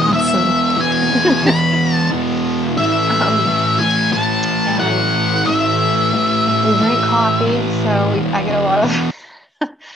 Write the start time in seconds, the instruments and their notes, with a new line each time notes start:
Already playing: distorted electric guitar E3, lead electric guitar D#5
0.09 distorted electric guitar E2 B2 E3
0.13 lead electric guitar E5
0.76 distorted electric guitar E2 B2 E3
0.80 lead electric guitar G#5
1.10 distorted electric guitar B2 E3
1.43 distorted electric guitar E2 B2 E3, lead electric guitar B5
1.94 lead electric guitar A5
2.11 distorted electric guitar E2 B2 E3
2.77 distorted electric guitar A2 E3 A3, lead electric guitar E5
3.45 distorted electric guitar A2 E3 A3
3.79 distorted electric guitar E3 A3, lead electric guitar G#5
4.12 distorted electric guitar A2 E3 A3, lead electric guitar A5
4.79 distorted electric guitar A2 E3 A3, lead electric guitar F#5
5.45 distorted electric guitar A2 E3 A3, lead electric guitar E5
6.13 distorted electric guitar A2 E3 A3
6.48 distorted electric guitar E3 A3
6.81 distorted electric guitar A2 E3 A3
7.47 distorted electric guitar A2 E3 A3
8.15 distorted electric guitar E2 B2 E3
8.49 distorted electric guitar B2 E3
8.82 distorted electric guitar E2 B2 E3